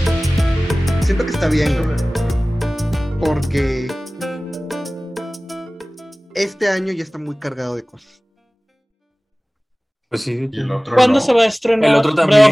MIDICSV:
0, 0, Header, 1, 7, 480
1, 0, Start_track
1, 0, Key_signature, -1, "major"
1, 0, Tempo, 638298
1, 1247, Time_signature, 4, 2, 24, 8
1, 8611, End_track
2, 0, Start_track
2, 0, Title_t, "Balafon"
2, 0, Program_c, 0, 12
2, 422, Note_on_c, 0, 69, 71
2, 428, Note_on_c, 0, 65, 58
2, 482, Note_off_c, 0, 69, 0
2, 486, Note_off_c, 0, 65, 0
2, 531, Note_on_c, 0, 67, 81
2, 536, Note_on_c, 0, 64, 63
2, 604, Note_off_c, 0, 67, 0
2, 608, Note_off_c, 0, 64, 0
2, 902, Note_on_c, 0, 67, 70
2, 908, Note_on_c, 0, 64, 57
2, 962, Note_off_c, 0, 67, 0
2, 966, Note_off_c, 0, 64, 0
2, 1009, Note_on_c, 0, 69, 74
2, 1016, Note_on_c, 0, 65, 59
2, 1083, Note_off_c, 0, 69, 0
2, 1087, Note_off_c, 0, 65, 0
2, 1249, Note_on_c, 0, 70, 82
2, 1256, Note_on_c, 0, 65, 64
2, 1323, Note_off_c, 0, 70, 0
2, 1327, Note_off_c, 0, 65, 0
2, 1490, Note_on_c, 0, 72, 80
2, 1496, Note_on_c, 0, 69, 61
2, 1563, Note_off_c, 0, 72, 0
2, 1568, Note_off_c, 0, 69, 0
2, 1623, Note_on_c, 0, 74, 70
2, 1629, Note_on_c, 0, 70, 56
2, 1682, Note_off_c, 0, 74, 0
2, 1687, Note_off_c, 0, 70, 0
2, 1730, Note_on_c, 0, 70, 88
2, 1736, Note_on_c, 0, 65, 67
2, 1864, Note_off_c, 0, 70, 0
2, 1868, Note_off_c, 0, 65, 0
2, 2341, Note_on_c, 0, 69, 67
2, 2348, Note_on_c, 0, 65, 54
2, 2401, Note_off_c, 0, 69, 0
2, 2406, Note_off_c, 0, 65, 0
2, 2450, Note_on_c, 0, 67, 80
2, 2456, Note_on_c, 0, 64, 61
2, 2523, Note_off_c, 0, 67, 0
2, 2527, Note_off_c, 0, 64, 0
2, 2821, Note_on_c, 0, 67, 76
2, 2827, Note_on_c, 0, 64, 57
2, 2881, Note_off_c, 0, 67, 0
2, 2885, Note_off_c, 0, 64, 0
2, 2930, Note_on_c, 0, 70, 77
2, 2935, Note_on_c, 0, 67, 56
2, 3003, Note_off_c, 0, 70, 0
2, 3007, Note_off_c, 0, 67, 0
2, 3169, Note_on_c, 0, 72, 79
2, 3176, Note_on_c, 0, 69, 60
2, 3243, Note_off_c, 0, 72, 0
2, 3247, Note_off_c, 0, 69, 0
2, 3409, Note_on_c, 0, 74, 79
2, 3415, Note_on_c, 0, 70, 62
2, 3483, Note_off_c, 0, 74, 0
2, 3487, Note_off_c, 0, 70, 0
2, 3540, Note_on_c, 0, 76, 72
2, 3546, Note_on_c, 0, 72, 58
2, 3600, Note_off_c, 0, 76, 0
2, 3605, Note_off_c, 0, 72, 0
2, 3648, Note_on_c, 0, 72, 82
2, 3653, Note_on_c, 0, 69, 68
2, 3782, Note_off_c, 0, 72, 0
2, 3786, Note_off_c, 0, 69, 0
2, 4259, Note_on_c, 0, 69, 72
2, 4266, Note_on_c, 0, 65, 53
2, 4320, Note_off_c, 0, 69, 0
2, 4324, Note_off_c, 0, 65, 0
2, 4368, Note_on_c, 0, 67, 76
2, 4374, Note_on_c, 0, 64, 62
2, 4442, Note_off_c, 0, 67, 0
2, 4446, Note_off_c, 0, 64, 0
2, 4740, Note_on_c, 0, 67, 71
2, 4746, Note_on_c, 0, 64, 54
2, 4800, Note_off_c, 0, 67, 0
2, 4805, Note_off_c, 0, 64, 0
2, 4847, Note_on_c, 0, 69, 73
2, 4853, Note_on_c, 0, 65, 57
2, 4921, Note_off_c, 0, 69, 0
2, 4926, Note_off_c, 0, 65, 0
2, 5088, Note_on_c, 0, 70, 79
2, 5094, Note_on_c, 0, 65, 62
2, 5161, Note_off_c, 0, 70, 0
2, 5166, Note_off_c, 0, 65, 0
2, 5327, Note_on_c, 0, 72, 78
2, 5333, Note_on_c, 0, 69, 62
2, 5401, Note_off_c, 0, 72, 0
2, 5405, Note_off_c, 0, 69, 0
2, 5458, Note_on_c, 0, 74, 71
2, 5465, Note_on_c, 0, 70, 55
2, 5519, Note_off_c, 0, 74, 0
2, 5524, Note_off_c, 0, 70, 0
2, 5567, Note_on_c, 0, 70, 82
2, 5573, Note_on_c, 0, 65, 65
2, 5701, Note_off_c, 0, 70, 0
2, 5706, Note_off_c, 0, 65, 0
2, 8611, End_track
3, 0, Start_track
3, 0, Title_t, "Tine electric piano"
3, 0, Program_c, 1, 4
3, 0, Control_c, 1, 64, 127
3, 0, Note_on_c, 1, 53, 64
3, 0, Note_on_c, 1, 60, 60
3, 0, Note_on_c, 1, 64, 61
3, 0, Note_on_c, 1, 69, 73
3, 493, Note_off_c, 1, 53, 0
3, 500, Note_off_c, 1, 60, 0
3, 506, Note_off_c, 1, 64, 0
3, 512, Note_off_c, 1, 69, 0
3, 518, Note_on_c, 1, 53, 49
3, 524, Note_on_c, 1, 60, 45
3, 530, Note_on_c, 1, 64, 45
3, 536, Note_on_c, 1, 69, 52
3, 1230, Note_on_c, 1, 58, 64
3, 1242, Note_off_c, 1, 53, 0
3, 1242, Note_on_c, 1, 65, 60
3, 1245, Note_off_c, 1, 60, 0
3, 1248, Note_off_c, 1, 64, 0
3, 1251, Note_off_c, 1, 69, 0
3, 1255, Note_on_c, 1, 70, 61
3, 1256, Control_c, 1, 64, 0
3, 1267, Note_on_c, 1, 72, 58
3, 1310, Note_off_c, 1, 72, 0
3, 1316, Note_on_c, 1, 74, 73
3, 1398, Control_c, 1, 64, 127
3, 2179, Note_off_c, 1, 58, 0
3, 2185, Note_off_c, 1, 65, 0
3, 2188, Note_on_c, 1, 55, 64
3, 2191, Note_off_c, 1, 70, 0
3, 2201, Note_on_c, 1, 62, 63
3, 2213, Note_on_c, 1, 65, 59
3, 2217, Control_c, 1, 64, 0
3, 2222, Note_off_c, 1, 74, 0
3, 2227, Note_on_c, 1, 70, 73
3, 2358, Control_c, 1, 64, 127
3, 3138, Note_off_c, 1, 55, 0
3, 3145, Note_off_c, 1, 62, 0
3, 3147, Note_on_c, 1, 53, 67
3, 3151, Note_off_c, 1, 65, 0
3, 3157, Note_off_c, 1, 70, 0
3, 3160, Note_on_c, 1, 60, 60
3, 3172, Note_on_c, 1, 64, 60
3, 3175, Control_c, 1, 64, 0
3, 3184, Note_on_c, 1, 69, 70
3, 3288, Control_c, 1, 64, 127
3, 5047, Note_off_c, 1, 53, 0
3, 5053, Note_off_c, 1, 60, 0
3, 5059, Note_off_c, 1, 64, 0
3, 5065, Note_off_c, 1, 69, 0
3, 5068, Note_on_c, 1, 58, 63
3, 5081, Note_on_c, 1, 65, 59
3, 5093, Note_on_c, 1, 70, 59
3, 5097, Control_c, 1, 64, 0
3, 5105, Note_on_c, 1, 74, 70
3, 5207, Control_c, 1, 64, 127
3, 6018, Note_off_c, 1, 58, 0
3, 6024, Note_off_c, 1, 65, 0
3, 6027, Note_on_c, 1, 55, 63
3, 6031, Note_off_c, 1, 70, 0
3, 6037, Note_off_c, 1, 74, 0
3, 6039, Note_on_c, 1, 62, 57
3, 6051, Note_on_c, 1, 65, 60
3, 6056, Control_c, 1, 64, 0
3, 6064, Note_on_c, 1, 70, 68
3, 6209, Control_c, 1, 64, 127
3, 6977, Note_off_c, 1, 55, 0
3, 6984, Note_off_c, 1, 62, 0
3, 6990, Note_off_c, 1, 65, 0
3, 6996, Note_off_c, 1, 70, 0
3, 7016, Control_c, 1, 64, 0
3, 8611, End_track
4, 0, Start_track
4, 0, Title_t, "Tenor saxophone"
4, 0, Program_c, 2, 66
4, 51, Note_on_c, 2, 64, 75
4, 161, Note_off_c, 2, 64, 0
4, 291, Note_on_c, 2, 64, 86
4, 401, Note_off_c, 2, 64, 0
4, 662, Note_on_c, 2, 64, 72
4, 752, Note_off_c, 2, 64, 0
4, 1011, Note_on_c, 2, 62, 79
4, 1121, Note_off_c, 2, 62, 0
4, 1249, Note_on_c, 2, 60, 103
4, 1360, Note_off_c, 2, 60, 0
4, 1623, Note_on_c, 2, 58, 81
4, 1825, Note_off_c, 2, 58, 0
4, 1970, Note_on_c, 2, 62, 74
4, 2172, Note_off_c, 2, 62, 0
4, 2211, Note_on_c, 2, 62, 77
4, 2321, Note_off_c, 2, 62, 0
4, 2450, Note_on_c, 2, 58, 74
4, 2561, Note_off_c, 2, 58, 0
4, 2690, Note_on_c, 2, 60, 81
4, 2801, Note_off_c, 2, 60, 0
4, 2930, Note_on_c, 2, 62, 80
4, 3041, Note_off_c, 2, 62, 0
4, 3170, Note_on_c, 2, 60, 93
4, 3281, Note_off_c, 2, 60, 0
4, 3542, Note_on_c, 2, 62, 78
4, 3632, Note_off_c, 2, 62, 0
4, 3890, Note_on_c, 2, 64, 74
4, 4001, Note_off_c, 2, 64, 0
4, 4131, Note_on_c, 2, 64, 85
4, 4241, Note_off_c, 2, 64, 0
4, 4502, Note_on_c, 2, 64, 73
4, 4592, Note_off_c, 2, 64, 0
4, 4851, Note_on_c, 2, 62, 78
4, 4961, Note_off_c, 2, 62, 0
4, 5091, Note_on_c, 2, 60, 97
4, 5201, Note_off_c, 2, 60, 0
4, 5461, Note_on_c, 2, 58, 83
4, 5664, Note_off_c, 2, 58, 0
4, 5811, Note_on_c, 2, 62, 78
4, 6013, Note_off_c, 2, 62, 0
4, 6051, Note_on_c, 2, 62, 77
4, 6161, Note_off_c, 2, 62, 0
4, 6290, Note_on_c, 2, 58, 73
4, 6401, Note_off_c, 2, 58, 0
4, 6530, Note_on_c, 2, 60, 83
4, 6641, Note_off_c, 2, 60, 0
4, 6770, Note_on_c, 2, 62, 75
4, 6881, Note_off_c, 2, 62, 0
4, 8611, End_track
5, 0, Start_track
5, 0, Title_t, "Fingered electric bass"
5, 0, Program_c, 3, 33
5, 0, Note_on_c, 3, 28, 92
5, 96, Note_off_c, 3, 28, 0
5, 179, Note_on_c, 3, 29, 89
5, 467, Note_off_c, 3, 29, 0
5, 527, Note_on_c, 3, 29, 83
5, 725, Note_off_c, 3, 29, 0
5, 1006, Note_on_c, 3, 33, 86
5, 1205, Note_off_c, 3, 33, 0
5, 1247, Note_on_c, 3, 34, 100
5, 1555, Note_off_c, 3, 34, 0
5, 1619, Note_on_c, 3, 33, 89
5, 2016, Note_off_c, 3, 33, 0
5, 2100, Note_on_c, 3, 33, 83
5, 2189, Note_off_c, 3, 33, 0
5, 2206, Note_on_c, 3, 31, 105
5, 2405, Note_off_c, 3, 31, 0
5, 2448, Note_on_c, 3, 29, 83
5, 2755, Note_off_c, 3, 29, 0
5, 8611, End_track
6, 0, Start_track
6, 0, Title_t, "Downlifter"
6, 0, Program_c, 4, 103
6, 0, Note_on_c, 4, 60, 84
6, 3167, Note_off_c, 4, 60, 0
6, 8611, End_track
7, 0, Start_track
7, 0, Title_t, "Drums"
7, 45, Note_on_c, 9, 82, 55
7, 50, Note_on_c, 9, 37, 93
7, 121, Note_off_c, 9, 82, 0
7, 125, Note_off_c, 9, 37, 0
7, 177, Note_on_c, 9, 82, 77
7, 252, Note_off_c, 9, 82, 0
7, 283, Note_on_c, 9, 64, 62
7, 287, Note_on_c, 9, 36, 119
7, 294, Note_on_c, 9, 82, 69
7, 358, Note_off_c, 9, 64, 0
7, 362, Note_off_c, 9, 36, 0
7, 369, Note_off_c, 9, 82, 0
7, 527, Note_on_c, 9, 37, 96
7, 527, Note_on_c, 9, 82, 51
7, 528, Note_on_c, 9, 64, 76
7, 602, Note_off_c, 9, 37, 0
7, 602, Note_off_c, 9, 82, 0
7, 603, Note_off_c, 9, 64, 0
7, 655, Note_on_c, 9, 82, 77
7, 662, Note_on_c, 9, 61, 76
7, 731, Note_off_c, 9, 82, 0
7, 737, Note_off_c, 9, 61, 0
7, 766, Note_on_c, 9, 36, 86
7, 766, Note_on_c, 9, 82, 66
7, 774, Note_on_c, 9, 60, 78
7, 841, Note_off_c, 9, 36, 0
7, 841, Note_off_c, 9, 82, 0
7, 849, Note_off_c, 9, 60, 0
7, 1008, Note_on_c, 9, 37, 89
7, 1010, Note_on_c, 9, 60, 47
7, 1010, Note_on_c, 9, 61, 65
7, 1013, Note_on_c, 9, 82, 59
7, 1084, Note_off_c, 9, 37, 0
7, 1085, Note_off_c, 9, 60, 0
7, 1085, Note_off_c, 9, 61, 0
7, 1088, Note_off_c, 9, 82, 0
7, 1135, Note_on_c, 9, 82, 55
7, 1210, Note_off_c, 9, 82, 0
7, 1247, Note_on_c, 9, 36, 112
7, 1248, Note_on_c, 9, 82, 91
7, 1249, Note_on_c, 9, 64, 79
7, 1323, Note_off_c, 9, 36, 0
7, 1323, Note_off_c, 9, 82, 0
7, 1324, Note_off_c, 9, 64, 0
7, 1379, Note_on_c, 9, 60, 49
7, 1454, Note_off_c, 9, 60, 0
7, 1488, Note_on_c, 9, 82, 45
7, 1564, Note_off_c, 9, 82, 0
7, 1618, Note_on_c, 9, 37, 86
7, 1625, Note_on_c, 9, 82, 82
7, 1694, Note_off_c, 9, 37, 0
7, 1700, Note_off_c, 9, 82, 0
7, 1727, Note_on_c, 9, 36, 88
7, 1728, Note_on_c, 9, 60, 83
7, 1730, Note_on_c, 9, 82, 74
7, 1803, Note_off_c, 9, 36, 0
7, 1803, Note_off_c, 9, 60, 0
7, 1805, Note_off_c, 9, 82, 0
7, 1963, Note_on_c, 9, 82, 54
7, 1967, Note_on_c, 9, 37, 93
7, 2038, Note_off_c, 9, 82, 0
7, 2042, Note_off_c, 9, 37, 0
7, 2095, Note_on_c, 9, 82, 75
7, 2170, Note_off_c, 9, 82, 0
7, 2204, Note_on_c, 9, 64, 63
7, 2206, Note_on_c, 9, 36, 115
7, 2213, Note_on_c, 9, 82, 69
7, 2279, Note_off_c, 9, 64, 0
7, 2281, Note_off_c, 9, 36, 0
7, 2288, Note_off_c, 9, 82, 0
7, 2446, Note_on_c, 9, 82, 53
7, 2447, Note_on_c, 9, 37, 92
7, 2448, Note_on_c, 9, 64, 76
7, 2522, Note_off_c, 9, 37, 0
7, 2522, Note_off_c, 9, 82, 0
7, 2523, Note_off_c, 9, 64, 0
7, 2576, Note_on_c, 9, 82, 78
7, 2582, Note_on_c, 9, 61, 76
7, 2651, Note_off_c, 9, 82, 0
7, 2657, Note_off_c, 9, 61, 0
7, 2686, Note_on_c, 9, 36, 83
7, 2686, Note_on_c, 9, 82, 67
7, 2693, Note_on_c, 9, 60, 76
7, 2761, Note_off_c, 9, 36, 0
7, 2761, Note_off_c, 9, 82, 0
7, 2768, Note_off_c, 9, 60, 0
7, 2927, Note_on_c, 9, 37, 94
7, 2929, Note_on_c, 9, 60, 47
7, 2929, Note_on_c, 9, 61, 67
7, 2932, Note_on_c, 9, 82, 57
7, 3003, Note_off_c, 9, 37, 0
7, 3004, Note_off_c, 9, 60, 0
7, 3004, Note_off_c, 9, 61, 0
7, 3007, Note_off_c, 9, 82, 0
7, 3054, Note_on_c, 9, 82, 57
7, 3130, Note_off_c, 9, 82, 0
7, 3168, Note_on_c, 9, 82, 88
7, 3243, Note_off_c, 9, 82, 0
7, 3408, Note_on_c, 9, 82, 44
7, 3484, Note_off_c, 9, 82, 0
7, 3539, Note_on_c, 9, 37, 90
7, 3545, Note_on_c, 9, 82, 80
7, 3614, Note_off_c, 9, 37, 0
7, 3620, Note_off_c, 9, 82, 0
7, 3650, Note_on_c, 9, 82, 69
7, 3725, Note_off_c, 9, 82, 0
7, 3882, Note_on_c, 9, 82, 52
7, 3887, Note_on_c, 9, 37, 91
7, 3957, Note_off_c, 9, 82, 0
7, 3962, Note_off_c, 9, 37, 0
7, 4015, Note_on_c, 9, 82, 73
7, 4090, Note_off_c, 9, 82, 0
7, 4132, Note_on_c, 9, 82, 68
7, 4207, Note_off_c, 9, 82, 0
7, 4365, Note_on_c, 9, 37, 99
7, 4365, Note_on_c, 9, 82, 52
7, 4440, Note_off_c, 9, 37, 0
7, 4440, Note_off_c, 9, 82, 0
7, 4494, Note_on_c, 9, 82, 77
7, 4569, Note_off_c, 9, 82, 0
7, 4605, Note_on_c, 9, 82, 64
7, 4680, Note_off_c, 9, 82, 0
7, 4848, Note_on_c, 9, 37, 91
7, 4852, Note_on_c, 9, 82, 57
7, 4923, Note_off_c, 9, 37, 0
7, 4927, Note_off_c, 9, 82, 0
7, 4973, Note_on_c, 9, 82, 55
7, 5049, Note_off_c, 9, 82, 0
7, 5087, Note_on_c, 9, 82, 82
7, 5163, Note_off_c, 9, 82, 0
7, 5328, Note_on_c, 9, 82, 45
7, 5404, Note_off_c, 9, 82, 0
7, 5459, Note_on_c, 9, 37, 85
7, 5466, Note_on_c, 9, 82, 79
7, 5535, Note_off_c, 9, 37, 0
7, 5541, Note_off_c, 9, 82, 0
7, 5571, Note_on_c, 9, 82, 67
7, 5646, Note_off_c, 9, 82, 0
7, 5804, Note_on_c, 9, 82, 53
7, 5809, Note_on_c, 9, 37, 91
7, 5879, Note_off_c, 9, 82, 0
7, 5884, Note_off_c, 9, 37, 0
7, 5935, Note_on_c, 9, 82, 78
7, 6010, Note_off_c, 9, 82, 0
7, 8611, End_track
0, 0, End_of_file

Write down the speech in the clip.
Siento que está bien, güey, porque este año ya está muy cargado de cosas. Pues sí. Y el otro ¿Cuándo no. se va a estrenar El otro Breath también.